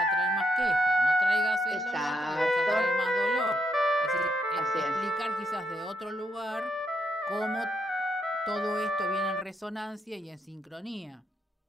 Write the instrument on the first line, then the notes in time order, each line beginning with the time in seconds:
oboe
0.08 G5
0.41 F#5
2.38 B4
2.72 C5
3.06 B4
3.40 E5
3.73 D5
4.08 C5
4.43 A4
6.53 D5
6.87 E5
7.23 D5
7.40 F#5
7.55 G5
7.89 F#5
8.23 E5
8.56 D5